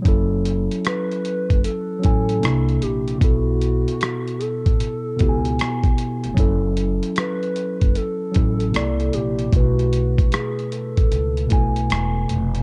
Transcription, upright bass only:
X:1
M:4/4
L:1/16
Q:"Swing 16ths" 1/4=76
K:Bmix
V:1 name="Upright bass" clef=bass
F,,,3 z4 F,,, z2 A,,,2 =C,,2 _B,,,2 | B,,,3 z4 A,,, z2 C,,2 z3 ^E,,, | F,,,3 z4 F,,, z2 A,,,2 =C,,2 _B,,,2 | B,,,3 z4 A,,, C,,2 B,,,2 E,,,2 ^E,,,2 |]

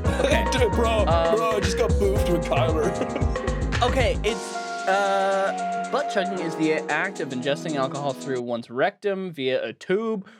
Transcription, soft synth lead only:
X:1
M:4/4
L:1/16
Q:"Swing 16ths" 1/4=114
K:F#
V:1 name="Soft synth lead"
z2 a4 a2 c2 B2 A2 B ^B- | ^B12 z4 | z2 e4 e2 f2 e6 | A6 z8 z2 |]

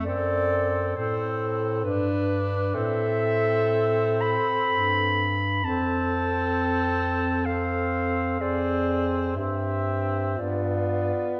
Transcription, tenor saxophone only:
X:1
M:3/4
L:1/8
Q:1/4=64
K:Am
V:1 name="Tenor saxophone"
C2 C2 D2 | C4- C z | C4 C2 | C2 C2 B,2 |]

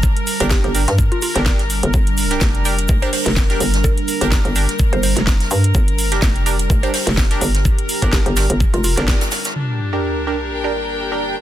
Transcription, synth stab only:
X:1
M:4/4
L:1/16
Q:"Swing 16ths" 1/4=126
K:Gm
V:1 name="Synth stab"
z3 [DGB]3 [DGB] z4 [DGB] [DGB] z3 | z3 [DGB]3 [DGB] z2 [DGB] z3 [DGB] z2 | z3 [DGB]3 [DGB] z8 z | z3 [DGB]3 [DGB] z2 [DGB] z3 [DGB] z2 |
z3 [DGB]3 [DGB] z4 [DGB] [DGB] z3 | z3 [DGB]3 [DGB] z2 [DGB] z3 [DGB] z2 |]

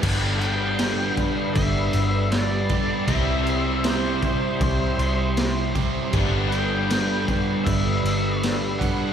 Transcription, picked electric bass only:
X:1
M:4/4
L:1/8
Q:1/4=79
K:G
V:1 name="Picked electric bass" clef=bass
G,,,4 G,,, G,,,3 | C,,4 C,, C,,3 | G,,,4 G,,, G,,,3 |]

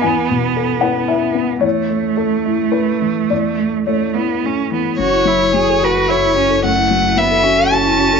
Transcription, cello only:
X:1
M:3/4
L:1/8
Q:1/4=110
K:F#m
V:1 name="Cello"
B,6 | A,6- | A,2 A, B, C B, | F E G F E C |
A,2 B, C3 |]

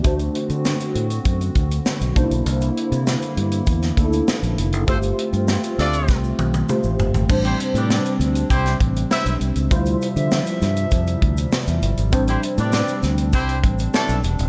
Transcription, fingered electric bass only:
X:1
M:4/4
L:1/16
Q:1/4=99
K:Am
V:1 name="Fingered electric bass" clef=bass
D,,2 z D,2 z A,,2 ^F,,2 D,,2 z B,,, C,, B,,, | C,,2 z C,2 z G,,2 E,,2 D,,2 z _B,,, F,,, ^F,,, | G,,,2 z G,,2 z D,,2 C,,2 B,,,2 z A,,, G,,, _A,,, | A,,,2 z A,,2 z D,,2 C,,2 A,,,2 z B,,, C,, _D,, |
D,,2 z D,2 z G,,2 F,,2 D,,2 z E,, G,,, _A,,, | A,,,2 z A,,2 z D,,2 C,,2 A,,,2 z B,,, E,,, _E,,, |]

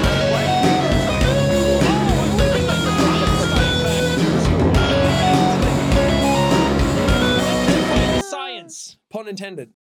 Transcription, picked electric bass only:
X:1
M:4/4
L:1/8
Q:1/4=204
K:Elyd
V:1 name="Picked electric bass" clef=bass
F,,,2 F,,, F,,, F,,, F,,, F,,, ^B,,, | C,, C,, C,, C,, C,, C,, C,, C,, | E,,,2 E,,, E,,, E,,, E,,, E,,, E,,, | E,,, E,,, E,,, E,,, E,,, E,,, E,,, E,,, |
F,,,2 F,,, F,,, F,,, F,,, F,,, F,,, | C,, C,, C,, C,, C,, C,, C,, A,,, | B,,,2 B,,, B,,, B,,, B,,, B,,, B,,, |]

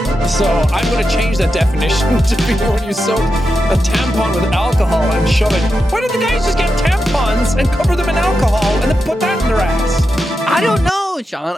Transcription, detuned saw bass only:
X:1
M:4/4
L:1/8
Q:1/4=154
K:Ddor
V:1 name="Detuned saw bass" clef=bass
D,,,3 A,,, F,,,3 z | G,,,4- G,,, D,,, z2 | E,,,3 B,,, B,,,3 z | A,,,4- A,,, E,,, z2 |
D,,,3 A,,, F,,,3 z | G,,,4- G,,, D,,, z2 | E,,,3 B,,, z3 E,, |]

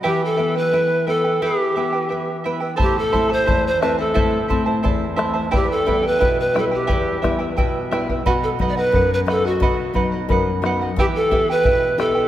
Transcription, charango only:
X:1
M:2/4
L:1/16
Q:1/4=88
K:Em
V:1 name="Charango"
[EGBeg]2 [EBeg] [EBg] [EBeg]2 [EBeg] [EBg] | [EGBeg]2 [EBeg] [EBg] [EBeg]2 [EBeg] [EBg] | [EAcea]2 [Ecea] [Eca] [Ecea]2 [Ecea] [Eca] | [EAcea]2 [Ecea] [Eca] [Ecea]2 [Ecea] [Eca] |
[EGBeg]2 [EBeg] [EBg] [EBeg]2 [EBeg] [EBg] | [EGBeg]2 [EBeg] [EBg] [EBeg]2 [EBeg] [EBg] | [B^df]2 [Bdf] [df] [Bdf]2 [Bdf] [df] | [B^df]2 [Bdf] [df] [Bdf]2 [Bdf] [df] |
[EGBeg]2 [EBeg] [EBg] [EBeg]2 [EBeg] [EBg] |]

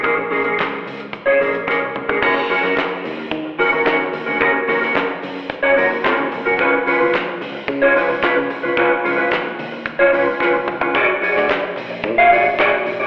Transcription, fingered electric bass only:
X:1
M:4/4
L:1/16
Q:1/4=110
K:Ebm
V:1 name="Fingered electric bass" clef=bass
B,,,2 B,,,2 D,,2 D,,3 z B,,,2 z =C,, D,, =D,, | E,, z2 G,, z2 E,,2 E,2 z E,, E, z E,, =D,, | E,,2 E,,2 G,,2 G,,3 z E,,2 z E,, C,, =C,, | D,, z2 E,, z2 D,,2 D,2 z D,, z D, z D,, |
D,,2 D,,2 E,,2 E,,3 z D,,2 z D,, A,,, =A,,, | B,,, z2 =D,, z2 B,,,2 B,,2 z B,,, B,, z B,,, =A,,, |]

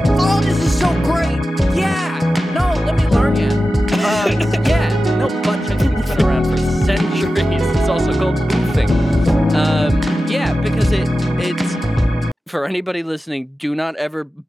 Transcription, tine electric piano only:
X:1
M:4/4
L:1/8
Q:"Swing 16ths" 1/4=78
K:Alyd
V:1 name="Tine electric piano"
[E,B,CDG]8 | [F,G,B,DG]8 | [E,G,B,CF]6- [E,G,B,CF] [E,G,B,CE] | [E,G,B,C=D^D]8 |]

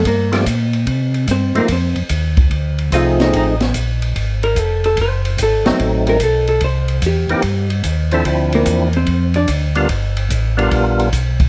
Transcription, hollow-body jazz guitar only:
X:1
M:4/4
L:1/8
Q:"Swing" 1/4=146
K:F
V:1 name="Hollow-body jazz guitar"
[B,B] z4 z [Cc] [B,B] | [Cc] z4 z [Ff] [_E_e] | [_E_e] z4 B A A | c2 A3 B A A |
c2 G3 z3 | z [B,B]2 [Cc]2 [Dd] z2 | z8 |]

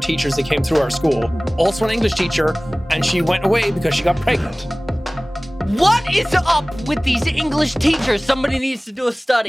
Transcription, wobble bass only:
X:1
M:4/4
L:1/8
Q:"Swing 16ths" 1/4=167
K:Cm
V:1 name="Wobble bass" clef=bass
F,,,4 G,,,3 D,, | F,,,4 F,,, E,,,3 | F,,,6 G,,,2 | F,,,6- F,,, z |
F,,,4 G,,,3 D,, | F,,,4 F,,, E,,,3 |]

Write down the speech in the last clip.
teachers that came through our school, also an English teacher, and she went away because she got pregnant. What is up with these English teachers? Somebody needs to do a study.